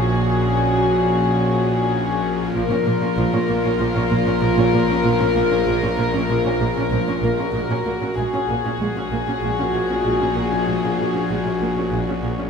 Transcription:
<<
  \new Staff \with { instrumentName = "Violin section" } { \time 4/4 \key ges \lydian \tempo 4 = 96 aes'1 | bes'1~ | bes'1~ | bes'4 aes'2.~ |
aes'2.~ aes'8 r8 | }
  \new Staff \with { instrumentName = "Viola section" } { \time 4/4 \key ges \lydian << { ges'1 | f'1~ | f'1 | ges'1~ |
ges'2.~ ges'8 r8 | } \\ { des'1 | f16 des'16 bes16 des'16 f16 des'16 bes16 des'16 f16 des'16 bes16 des'16 f16 des'16 bes16 des'16 | f16 des'16 bes16 des'16 f16 des'16 bes16 des'16 f16 des'16 bes16 des'16 f16 des'16 bes16 des'16 | aes16 des'16 bes16 des'16 aes16 des'16 bes16 des'16 aes16 des'16 bes16 des'16 aes16 des'16 bes16 des'16 |
aes16 des'16 bes16 des'16 aes16 des'16 bes16 des'16 aes16 des'16 bes16 des'16 aes16 des'16 bes16 des'16 | } >> }
  \new Staff \with { instrumentName = "Cello section" } { \clef bass \time 4/4 \key ges \lydian bes,1 | bes,16 bes,16 bes,16 bes,16 bes,16 bes,16 bes,16 bes,16 bes,16 bes,16 bes,16 bes,16 bes,16 bes,16 bes,16 bes,16 | bes,16 bes,16 bes,16 bes,16 bes,16 bes,16 bes,16 bes,16 bes,16 bes,16 bes,16 bes,16 bes,16 bes,16 bes,16 bes,16 | bes,16 bes,16 bes,16 bes,16 bes,16 bes,16 bes,16 bes,16 bes,16 bes,16 bes,16 bes,16 bes,16 bes,16 bes,16 bes,16 |
bes,16 bes,16 bes,16 bes,16 bes,16 bes,16 bes,16 bes,16 bes,16 bes,16 bes,16 bes,16 bes,16 bes,16 bes,16 bes,16 | }
  \new Staff \with { instrumentName = "Double bass section" } { \clef bass \time 4/4 \key ges \lydian bes,,1 | bes,,16 r16 bes,,16 r16 bes,,16 r16 bes,,16 r16 bes,,16 r16 bes,,16 r16 bes,,16 r16 bes,,16 r16 | bes,,16 r16 bes,,16 r16 bes,,16 r16 bes,,16 r16 bes,,16 r16 bes,,16 r16 bes,,16 r16 bes,,16 r16 | bes,,16 r16 bes,,16 r16 bes,,16 r16 bes,,16 r16 bes,,16 r16 bes,,16 r16 bes,,16 r16 bes,,16 r16 |
bes,,16 r16 bes,,16 r16 bes,,16 r16 bes,,16 r16 bes,,16 r16 bes,,16 r16 bes,,16 r16 bes,,16 r16 | }
  \new Staff \with { instrumentName = "Synth drone" } { \clef bass \time 4/4 \key ges \lydian bes,,1 | bes,,1~ | bes,,1 | bes,,1~ |
bes,,1 | }
>>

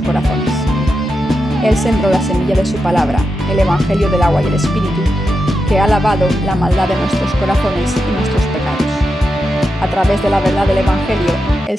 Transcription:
<<
  \new Staff \with { instrumentName = "Lead electric guitar" } { \time 4/4 \key g \major \tempo 4 = 144 r8 fis'8 a'8 c''8 c''8 a'8 a'8 fis'8 | a'4. r2 r8 | b'8 e''4 d''8 b'8 e''8 d''8 b'8 | b'8 d''8 b'8 a'8 g'4. r8 |
e'8 d'4 c'8 d'8 b4 a8 | a8 c'8 d'2 r4 | e'8 d'8 d'8 b8 d'8 e'4 d'8 | }
  \new Staff \with { instrumentName = "Distorted electric guitar" } { \clef bass \time 4/4 \key g \major <d a>8 <d a>8 <d b>8 <d b>8 <d a>8 <d a>8 <d b>8 <d b>8 | <d a>8 <d a>8 <d b>8 <d b>8 <d a>8 <d a>8 <d b>8 <g, d>8 | <g, d>8 <g, d>8 <g, e>8 <g, e>8 <g, d>8 <g, d>8 <g, e>8 <g, e>8 | <g, d>8 <g, d>8 <g, e>8 <g, e>8 <g, d>8 <g, d>8 <g, e>8 <g, e>8 |
<c g c' e' g'>8 <c g c' e' g'>8 <c g c' e' g'>8 <c g c' e' g'>8 <g, d g b d' g'>8 <g, d g b d' g'>8 <g, d g b d' g'>8 <g, d g b d' g'>8 | <d fis a d' fis'>8 <d fis a d' fis'>8 <d fis a d' fis'>8 <d fis a d' fis'>8 <d fis a d' fis'>8 <d fis a d' fis'>8 <d fis a d' fis'>8 <d fis a d' fis'>8 | <g, d g b d' g'>8 <g, d g b d' g'>8 <g, d g b d' g'>8 <g, d g b d' g'>8 <g, d g b d' g'>8 <g, d g b d' g'>8 <g, d g b d' g'>8 <d fis a d' fis'>8 | }
  \new Staff \with { instrumentName = "Distorted electric guitar" } { \clef bass \time 4/4 \key g \major <d a d'>1 | <d a d'>2.~ <d a d'>8 <g, d g>8~ | <g, d g>2.~ <g, d g>8 <g, d g>8~ | <g, d g>2.~ <g, d g>8 r8 |
r1 | r1 | r1 | }
  \new Staff \with { instrumentName = "Overdriven electric guitar" } { \clef bass \time 4/4 \key g \major <d a>8 <d a>8 <d b>8 <d b>8 <d a>8 <d a>8 <d b>8 <d b>8 | <d a>8 <d a>8 <d b>8 <d b>8 <d a>8 <d a>8 <d b>8 <g, d>8 | <g, d>8 <g, d>8 <g, e>8 <g, e>8 <g, d>8 <g, d>8 <g, e>8 <g, e>8 | <g, d>8 <g, d>8 <g, e>8 <g, e>8 <g, d>8 <g, d>8 <g, e>8 <g, e>8 |
<c g c'>8 <c g c'>8 <c g c'>8 <c g c'>8 <g, d g>8 <g, d g>8 <g, d g>8 <g, d g>8 | <d a d'>8 <d a d'>8 <d a d'>8 <d a d'>8 <d a d'>8 <d a d'>8 <d a d'>8 <d a d'>8 | <g, d g>8 <g, d g>8 <g, d g>8 <g, d g>8 <g, d g>8 <g, d g>8 <g, d g>8 <d a d'>8 | }
  \new Staff \with { instrumentName = "Fingered electric bass" } { \clef bass \time 4/4 \key g \major d,8 d,8 d,8 d,8 d,8 d,8 d,4 | d,8 d,8 d,8 d,8 d,8 d,8 fis,,8 g,,8 | g,,8 g,,8 g,,8 g,,8 g,,8 g,,8 g,,4 | g,,8 g,,8 g,,8 g,,8 g,,8 g,,8 g,,8 b,,8 |
c,8 c,8 c,8 c,8 g,,8 g,,8 g,,8 c,8 | d,8 d,8 d,8 d,8 d,8 d,8 a,,4 | g,,8 g,,8 g,,8 g,,8 g,,8 g,,8 c,8 d,8 | }
  \new DrumStaff \with { instrumentName = "Drums" } \drummode { \time 4/4 hh8 <hh bd>8 <hh sn>8 <hh bd>8 <hh bd>8 hh8 <hh sn>16 sn16 hh8 | <hh bd>8 <hh bd>8 <hh sn>8 <hh bd>8 <hh bd>8 <hh sn>8 <hh sn>16 sn16 <hh bd>8 | hh8 <hh bd>8 <hh sn>8 <hh bd>8 <hh bd>8 hh8 <hh sn>8 hh8 | <hh bd>8 <hh bd>8 <hh sn>8 <hh bd>8 <hh bd>8 <hh sn>8 <hh sn>8 hh8 |
<hh bd>8 sn8 <hh sn>8 bd8 <hh bd>4 <hh sn>4 | <hh bd>4 <hh sn>8 bd8 <hh bd>4 <hh sn>4 | <hh bd>4 <hh sn>8 bd8 <hh bd>4 <hh sn>8 bd8 | }
>>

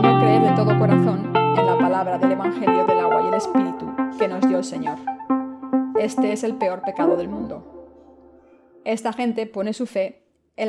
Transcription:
<<
  \new Staff \with { instrumentName = "Clean electric guitar" } { \time 4/4 \key d \minor \tempo 4 = 137 g'2 r4 a'8 bes'8 | r2 a'8 a'4. | r1 | r1 |
r1 | r1 | }
  \new Staff \with { instrumentName = "Synth pluck" } { \time 4/4 \key d \minor c'4 c'8 f'8 c'4 f''8 e''8 | c'4 c'8 f'8 c'4 f''8 e''8 | c'4 c'8 a'8 c'4 a''8 g''8 | c'4 c'8 a'8 c'4 a''8 g''8 |
<d' e' f' c''>1~ | <d' e' f' c''>1 | }
  \new Staff \with { instrumentName = "Analog synth pad" } { \time 4/4 \key d \minor <c f d' f'>1 | r1 | r1 | r1 |
r1 | r1 | }
>>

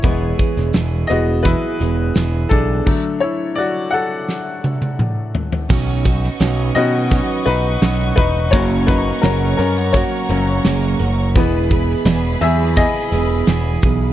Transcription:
<<
  \new Staff \with { instrumentName = "String section" } { \time 4/4 \key b \major \tempo 4 = 85 << { r1 | r1 | cis'''1~ | cis'''1 |
b''1 | } \\ { r1 | r1 | <b' dis'' fis''>1 | <cis'' fis'' ais''>1 |
<e' gis' b'>1 | } >> }
  \new Staff \with { instrumentName = "Upright piano" } { \time 4/4 \key b \major <e' cis''>4. <fis' dis''>8 <e' b'>4. <d' a'>8~ | <d' a'>8 <e' cis''>8 <fis' d''>8 <a' fis''>2 r8 | r4. <fis' dis''>4 <dis' b'>4 <dis' b'>8 | <fis' cis''>8 <dis' b'>8 <cis' ais'>8 <cis' ais'>8 <fis' cis''>4. r8 |
r4. <gis' e''>8 <gis' dis''>2 | }
  \new Staff \with { instrumentName = "Upright piano" } { \clef bass \time 4/4 \key b \major <e gis b>8 r4 <e gis b>8 r2 | <d fis a>4. r2 r8 | r4. <dis b cis'>2~ <dis b cis'>8 | <fis ais cis'>8 r2 <fis ais cis'>8 r4 |
<e gis b>4. r2 r8 | }
  \new Staff \with { instrumentName = "Steel-string acoustic guitar" } { \time 4/4 \key b \major <e b e' gis'>8 <b e' gis'>8 <e b e' gis'>8 <b e' gis'>8 <e b e' gis'>8 <b e' gis'>8 <e b e' gis'>8 <b e' gis'>8 | r1 | <b, fis cis' dis' fis'>8 <cis' dis' fis'>8 <b, fis cis' dis' fis'>8 <cis' dis' fis'>8 <fis cis' dis' fis'>8 <cis' dis' fis'>8 <b, fis cis' dis' fis'>8 <cis' dis' fis'>8 | <fis, cis fis ais cis' ais'>8 <fis ais cis' ais'>8 <fis, cis fis ais cis' ais'>8 <fis ais cis' ais'>8 <fis ais cis' ais'>8 <fis ais cis' ais'>8 <fis, cis fis ais cis' ais'>8 <fis ais cis' ais'>8 |
<e b e' gis'>8 <b e' gis'>8 <e b e' gis'>8 <b e' gis'>8 <e b e' gis'>8 <b e' gis'>8 <e b e' gis'>8 <b e' gis'>8 | }
  \new Staff \with { instrumentName = "Picked electric bass" } { \clef bass \time 4/4 \key b \major e,,8 r16 e,,16 e,,8 e,,8. r16 e,,8 e,,8 b,,8 | r1 | b,,4 b,,8 b,8. r16 b,,8 b,,8 e,,8 | fis,,4 fis,,8 fis,8. r16 fis,,8 fis,,8 fis,,8 |
e,,4 e,,8 e,8. r16 e,,8 e,,8 b,,8 | }
  \new DrumStaff \with { instrumentName = "Drums" } \drummode { \time 4/4 <hh bd>8 <hh bd>16 sn16 <hh sn>8 hh8 <hh bd>8 hh8 <hh sn>8 <hh bd>8 | <cymc bd>4 r4 sn8 tommh16 tommh16 toml8 tomfh16 tomfh16 | <cymc bd>8 <hh bd>16 sn16 <hh sn>8 hh8 <hh bd>8 hh8 <hh sn>16 hh16 <hh bd>8 | <hh bd>8 <hh bd>8 <hh sn>8 hh16 hh16 <hh bd>8 hh8 <hh sn>16 hh16 hh8 |
<hh bd>8 <hh bd>8 <hh sn>8 hh16 hh16 <hh bd>8 hh8 <hh sn>8 <hh bd>8 | }
>>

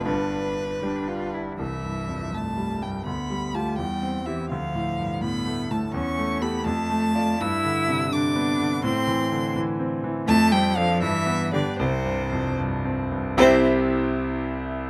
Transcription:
<<
  \new Staff \with { instrumentName = "Violin" } { \time 6/8 \key c \major \tempo 4. = 82 b'2~ b'8 r8 | e''4. a''4 g''8 | b''4 a''8 g''4 e''8 | f''4. b''4 a''8 |
cis'''4 b''8 a''4. | e'''4. d'''4. | c'''4. r4. | a''8 g''8 f''8 e''4 d''8 |
c''4. r4. | c''8 r2 r8 | }
  \new Staff \with { instrumentName = "Cello" } { \time 6/8 \key c \major d'4. d'8 f'8 e'8 | e4. a4 g8 | b4 a8 g4 e8 | f4. b4 a8 |
cis'4 b8 a4. | e'4. d'4. | c'4. r4. | a8 g8 f8 e4 d8 |
c4. r4. | c'8 r2 r8 | }
  \new Staff \with { instrumentName = "Grand piano" } { \clef bass \time 6/8 \key c \major <g,, g,>4. <g d' g'>4. | c,8 g,8 f,8 g,8 g8 g,8 | d,8 g8 <f' g'>8 e,8 c'8 <e' g'>8 | d,8 a,8 g,8 a,8 a8 a,8 |
e,8 a8 <g' a'>8 f,8 a8 <f' d''>8 | g,8 d8 c8 d8 b8 d8 | a,8 e8 d8 e8 c'8 e8 | f,8 c'8 <d' a'>8 g,8 b8 <d' g'>8 |
c,8 g,8 f,8 g,8 c'8 g,8 | <c, c c' e' g' e''>8 r2 r8 | }
>>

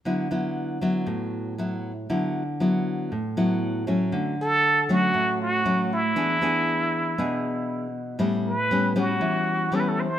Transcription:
<<
  \new Staff \with { instrumentName = "Muted trumpet" } { \time 4/4 \key d \major \tempo 4 = 118 r1 | r1 | r8 a'4 fis'4 fis'4 e'8~ | e'2.~ e'8 r8 |
r8 b'4 fis'4. a'32 b'32 a'16 c''8 | }
  \new Staff \with { instrumentName = "Nylon-string guitar" } { \time 4/4 \key d \major << { <fis b e'>8 <fis b e'>4 <fis b e'>4. <fis b e'>8 r8 | <fis b e'>8 r8 <fis b e'>4 r8 <fis b e'>4 <fis a cis'>8~ | <fis a cis'>8 r4 <fis a cis'>4. <fis a cis'>8 r8 | <b d' gis'>8 <b d' gis'>4. <b d' gis'>4. r8 |
<g b cis'>8 r8 <g b cis'>8 <g b cis'>4. <g b cis'>8 r8 | } \\ { d2 a,2 | d2 a,2 | d2 a,2 | e2 b,2 |
a,2 e2 | } >> }
>>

